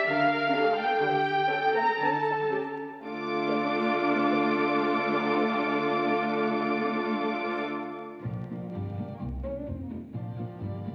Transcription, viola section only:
0.07 0.52 A#4 soft
0.53 1.00 A4 soft
1.02 1.49 G4 soft
1.50 1.99 A4 soft
2.00 2.51 A4 soft
2.51 2.59 G4 soft
3.04 7.60 A3 soft
3.04 7.60 D4 soft

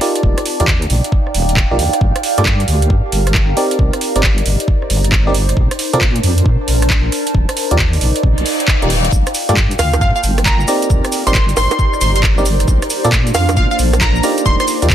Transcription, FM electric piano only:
0.01 0.57 D#4 medium
0.01 0.57 F4 medium
0.01 0.57 G4 medium
0.01 0.57 A#4 medium
0.01 0.57 D5 medium
0.60 0.66 D#4 medium
0.60 0.66 F4 medium
0.60 0.66 G4 medium
0.60 0.66 A#4 medium
0.60 0.66 D5 medium
1.71 1.77 D#4 medium
1.71 1.77 F4 medium
1.71 1.77 G4 medium
1.71 1.77 A#4 medium
1.71 1.77 D5 medium
2.38 2.44 A#3 medium
2.38 2.44 F4 medium
2.38 2.44 G4 medium
2.38 2.44 A4 medium
2.38 2.44 D5 loud
3.57 4.12 C4 medium
3.57 4.12 D#4 medium
3.57 4.12 G4 medium
3.57 4.12 A#4 medium
3.57 4.12 D5 medium
4.16 4.22 C4 medium
4.16 4.22 D#4 medium
4.16 4.22 G4 medium
4.16 4.22 A#4 medium
4.16 4.22 D5 medium
5.27 5.33 C4 medium
5.27 5.33 D#4 medium
5.27 5.33 G4 medium
5.27 5.33 A#4 medium
5.27 5.33 D5 medium
5.93 6.00 C4 medium
5.93 6.00 F4 medium
5.93 6.00 A4 medium
5.93 6.00 A#4 medium
5.93 6.00 D5 loud
7.71 7.77 D#4 medium
7.71 7.77 F4 medium
7.71 7.77 G4 medium
7.71 7.77 A#4 medium
7.71 7.77 D5 medium
8.82 8.89 D#4 medium
8.82 8.89 F4 medium
8.82 8.89 G4 medium
8.82 8.89 A#4 medium
8.82 8.89 D5 medium
9.49 9.55 A#3 medium
9.49 9.55 F4 medium
9.49 9.55 G4 medium
9.49 9.55 A4 medium
9.49 9.55 D5 loud
10.68 11.23 C4 medium
10.68 11.23 D#4 medium
10.68 11.23 G4 medium
10.68 11.23 A#4 medium
10.68 11.23 D5 medium
11.27 11.33 C4 medium
11.27 11.33 D#4 medium
11.27 11.33 G4 medium
11.27 11.33 A#4 medium
11.27 11.33 D5 medium
12.38 12.44 C4 medium
12.38 12.44 D#4 medium
12.38 12.44 G4 medium
12.38 12.44 A#4 medium
12.38 12.44 D5 medium
13.05 13.11 C4 loud
13.05 13.11 F4 medium
13.05 13.11 A4 medium
13.05 13.11 A#4 medium
13.05 13.11 D5 loud
14.23 14.79 D#4 medium
14.23 14.79 F4 medium
14.23 14.79 G4 medium
14.23 14.79 A#4 medium
14.23 14.79 D5 medium
14.82 14.89 D#4 medium
14.82 14.89 F4 medium
14.82 14.89 G4 medium
14.82 14.89 A#4 medium
14.82 14.89 D5 medium

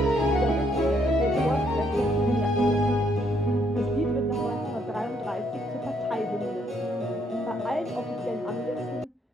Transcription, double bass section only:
0.00 0.12 C#2 loud
0.18 0.70 C#2 medium
0.77 1.29 C#2 medium
1.36 1.89 D#2 medium
1.96 2.49 G#1 medium
2.56 3.09 G#1 medium
3.16 3.69 G#1 medium
3.76 4.28 G#1 medium

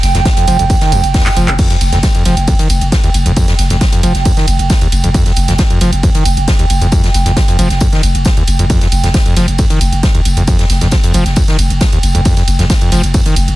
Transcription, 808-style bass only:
0.03 0.14 F1 loud
0.15 0.25 F1 medium
0.47 0.58 F1 loud
0.59 0.70 F1 medium
0.92 1.03 F1 loud
1.04 1.14 F1 medium
1.37 1.47 F1 loud
1.48 1.59 F1 medium
1.81 1.92 F1 loud
1.92 2.03 F1 medium
2.25 2.36 F1 loud
2.37 2.47 F1 medium
2.70 2.81 F1 loud
2.81 2.92 F1 medium
3.14 3.25 F1 loud
3.26 3.36 F1 medium
3.59 3.70 F1 loud
3.70 3.81 F1 medium
4.03 4.14 F1 loud
4.15 4.25 F1 medium
4.48 4.59 F1 loud
4.59 4.70 F1 medium
4.92 5.03 F1 loud
5.04 5.14 F1 medium
5.37 5.48 F1 loud
5.48 5.59 F1 medium
5.81 5.92 F1 loud
5.93 6.03 F1 medium
6.25 6.36 F1 loud
6.37 6.47 F1 medium
6.70 6.81 F1 loud
6.81 6.92 F1 medium
7.14 7.25 F1 loud
7.26 7.36 F1 medium
7.59 7.70 F1 loud
7.70 7.81 F1 medium
8.03 8.14 F1 loud
8.15 8.25 F1 medium
8.48 8.59 F1 loud
8.59 8.70 F1 medium
8.92 9.03 F1 loud
9.04 9.14 F1 medium
9.36 9.47 F1 loud
9.48 9.59 F1 medium
9.81 9.92 F1 loud
9.92 10.03 F1 medium
10.25 10.36 F1 loud
10.37 10.47 F1 medium
10.70 10.81 F1 loud
10.81 10.92 F1 medium
11.14 11.25 F1 loud
11.26 11.36 F1 medium
11.59 11.70 F1 loud
11.70 11.81 F1 medium
12.03 12.14 F1 loud
12.15 12.25 F1 medium
12.48 12.59 F1 loud
12.59 12.70 F1 medium
12.92 13.03 F1 loud
13.04 13.14 F1 medium
13.37 13.48 F1 loud
13.48 13.56 F1 medium

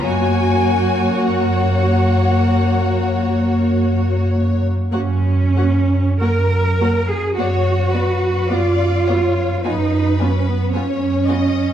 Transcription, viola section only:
0.04 4.70 A#3 medium
0.04 4.70 F#4 medium
4.92 5.00 A#3 medium
4.92 5.00 F#4 medium
5.57 5.65 A#3 soft
5.57 5.65 F#4 soft
6.20 6.28 A#3 soft
6.20 6.28 F#4 soft
6.80 6.89 A#3 soft
6.80 6.88 F#4 soft
7.37 7.46 B3 medium
7.37 7.45 F#4 soft
7.94 8.02 B3 soft
7.94 8.02 F#4 soft
8.50 8.58 B3 medium
8.50 8.58 F#4 medium
9.09 9.17 B3 soft
9.09 9.17 F#4 soft
9.65 9.73 B3 medium
9.65 9.73 F4 medium
10.20 10.28 B3 soft
10.20 10.28 F4 soft
10.75 10.83 B3 soft
10.75 10.83 F4 soft
11.29 11.37 B3 soft
11.29 11.37 F4 soft

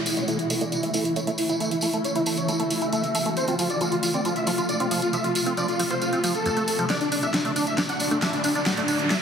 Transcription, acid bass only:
0.17 0.24 E4 medium
0.28 0.38 A3 medium
0.50 0.54 A3 medium
0.61 0.65 A3 loud
0.83 0.90 E4 medium
0.94 1.04 A3 medium
1.16 1.20 A3 medium
1.27 1.31 A3 medium
1.49 1.56 E4 medium
1.60 1.70 A3 medium
1.82 1.86 A3 medium
1.94 1.98 A3 loud
2.16 2.22 E4 medium
2.27 2.37 A3 medium
2.49 2.53 A3 medium
2.60 2.64 A3 loud
2.82 2.88 E4 medium
2.93 3.03 A3 medium
3.15 3.19 A3 medium
3.26 3.30 A3 loud
3.48 3.55 C4 medium
3.59 3.69 F3 medium
3.81 3.85 F3 medium
3.92 3.96 F4 loud
4.14 4.21 C4 medium
4.25 4.35 F3 medium
4.47 4.51 F3 medium
4.58 4.62 F4 loud
4.80 4.87 C4 medium
4.91 5.01 F3 medium
5.13 5.17 F3 medium
5.24 5.28 F4 loud
5.46 5.53 C4 medium
5.57 5.68 F3 medium
5.79 5.84 F3 medium
5.91 5.95 F4 loud
6.13 6.19 C4 medium
6.24 6.34 F3 medium
6.46 6.50 F2 medium
6.57 6.63 A3 medium
6.79 6.86 F3 loud
6.90 7.00 D4 medium
7.12 7.16 D4 medium
7.23 7.27 D4 loud
7.45 7.52 A3 medium
7.56 7.66 D4 medium
7.78 7.82 D4 medium
7.89 7.93 D4 loud
8.11 8.18 A3 medium
8.22 8.32 D4 medium
8.44 8.48 D4 medium
8.55 8.59 D4 loud
8.77 8.84 A3 medium
8.88 8.99 D4 medium
9.10 9.14 D4 medium

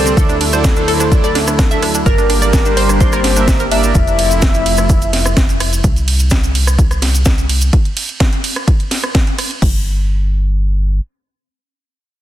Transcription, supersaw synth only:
0.00 0.13 G3 loud
0.00 0.13 C4 medium
0.00 0.13 D4 medium
0.00 0.13 C5 medium
0.00 0.13 D5 loud
0.17 0.36 F#3 medium
0.17 0.36 D4 medium
0.17 0.36 E4 medium
0.17 0.36 A4 medium
0.17 0.36 D5 medium
0.53 0.72 F#3 loud
0.53 0.72 D4 medium
0.53 0.72 E4 medium
0.53 0.72 A4 medium
0.53 0.72 D5 loud
0.77 1.09 F#3 medium
0.77 1.09 D4 medium
0.77 1.09 E4 medium
0.77 1.09 A4 medium
0.77 1.09 C5 loud
1.12 1.31 F#3 medium
1.12 1.31 D4 medium
1.12 1.31 E4 medium
1.12 1.31 A4 medium
1.12 1.31 D5 medium
1.71 1.83 F#3 medium
1.71 1.83 D4 medium
1.71 1.83 E4 medium
1.71 1.83 A4 medium
1.71 1.83 E5 loud
2.06 2.25 G3 medium
2.06 2.25 A#3 medium
2.06 2.25 D4 medium
2.06 2.25 A#4 medium
2.06 2.25 D5 medium
2.42 2.61 G3 medium
2.42 2.61 A#3 medium
2.42 2.61 D4 medium
2.42 2.61 A#4 medium
2.42 2.61 D5 loud
2.66 2.98 G3 medium
2.66 2.98 A#3 medium
2.66 2.98 D4 medium
2.66 2.98 A#4 medium
2.66 2.98 C5 loud
3.01 3.20 G3 medium
3.01 3.20 A#3 medium
3.01 3.20 D4 medium
3.01 3.20 A#4 medium
3.01 3.20 D5 loud
3.37 3.55 G3 medium
3.37 3.55 A#3 medium
3.37 3.55 D4 medium
3.37 3.55 A#4 medium
3.37 3.55 E5 loud
3.72 3.91 G3 loud
3.72 3.91 A#3 medium
3.72 3.91 D4 medium
3.72 3.91 A#4 medium
3.72 3.91 D5 loud

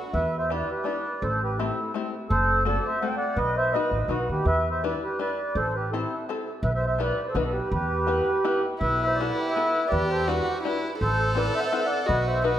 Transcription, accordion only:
0.13 0.37 B4 medium
0.13 0.36 E5 loud
0.38 0.50 C5 medium
0.38 0.51 E5 medium
0.49 0.69 B4 medium
0.49 0.70 D5 medium
0.71 0.86 G4 medium
0.71 0.84 B4 medium
0.85 1.19 B4 medium
0.85 1.23 D5 medium
1.22 1.40 A4 medium
1.22 1.42 C5 loud
1.43 1.58 G4 medium
1.43 1.60 B4 medium
1.58 1.91 E4 medium
1.58 1.92 A4 medium
2.29 2.63 A4 medium
2.29 2.64 C5 loud
2.66 2.84 A4 medium
2.66 2.87 D5 medium
2.86 2.99 C5 medium
2.86 3.03 E5 loud
3.01 3.08 C5 medium
3.01 3.09 F#5 loud
3.07 3.16 G5 medium
3.16 3.36 D5 medium
3.16 3.39 F#5 medium
3.37 3.55 B4 medium
3.37 3.58 D#5 loud
3.57 3.73 C5 medium
3.57 3.75 E5 loud
3.72 4.07 B4 medium
3.72 4.11 D#5 medium
4.09 4.28 F#4 medium
4.09 4.29 B4 medium
4.30 4.46 G4 medium
4.30 4.45 B4 medium
4.46 4.69 B4 medium
4.46 4.69 E5 loud
4.70 4.82 C5 medium
4.70 4.83 E5 medium
4.82 5.01 B4 medium
4.82 5.01 D5 medium
5.03 5.19 G4 medium
5.03 5.19 B4 medium
5.21 5.54 B4 medium
5.21 5.57 D5 medium
5.55 5.74 A4 medium
5.55 5.76 C5 loud
5.75 5.91 G4 medium
5.75 5.90 B4 medium
5.91 6.26 E4 medium
5.91 6.25 A4 medium
6.63 6.70 B4 loud
6.63 6.67 E5 loud
6.69 6.73 E5 loud
6.74 6.86 C5 medium
6.74 6.85 E5 loud
6.86 6.99 C5 medium
6.86 7.00 E5 loud
6.99 7.27 B4 medium
6.99 7.25 D5 medium
7.27 7.37 A4 medium
7.27 7.36 C5 medium
7.36 7.44 F#4 medium
7.36 7.44 B4 medium
7.44 7.52 A4 medium
7.49 7.71 G4 medium
7.49 7.69 B4 medium
7.70 8.62 G4 medium
7.70 8.60 B4 loud
8.79 9.05 B4 medium
8.79 9.02 E5 loud
9.03 9.18 C5 medium
9.03 9.18 E5 loud
9.15 9.37 D5 medium
9.19 9.32 B4 medium
9.34 9.54 G4 medium
9.34 9.52 B4 medium
9.50 9.88 B4 medium
9.50 9.90 E5 medium
9.88 10.10 B4 medium
9.88 10.10 D5 loud
10.10 10.27 A4 medium
10.10 10.28 C5 medium
10.27 10.62 G4 medium
10.27 10.61 B4 medium
11.00 11.35 A4 medium
11.00 11.38 C5 loud
11.36 11.55 B4 medium
11.36 11.54 D5 medium
11.55 11.60 C5 medium
11.55 11.60 E5 loud
11.59 11.64 F#5 loud
11.65 11.71 C5 medium
11.65 11.73 E5 loud
11.72 11.80 C5 medium
11.72 11.80 F#5 medium
11.78 11.87 E5 medium
11.85 12.07 D5 medium
11.85 12.08 F#5 loud
12.06 12.26 B4 medium
12.06 12.28 D#5 loud
12.27 12.43 C5 medium
12.27 12.45 E5 medium
12.44 12.58 B4 medium
12.44 12.58 D#5 medium

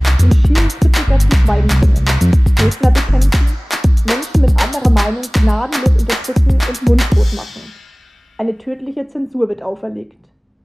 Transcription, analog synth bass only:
0.00 0.16 C2 loud
0.19 0.29 F2 loud
0.56 0.67 G1 medium
1.07 1.28 G1 loud
1.32 1.67 C2 loud
1.71 2.17 C2 medium
2.21 2.31 F2 loud
2.58 2.69 G1 medium
3.08 3.29 G1 medium

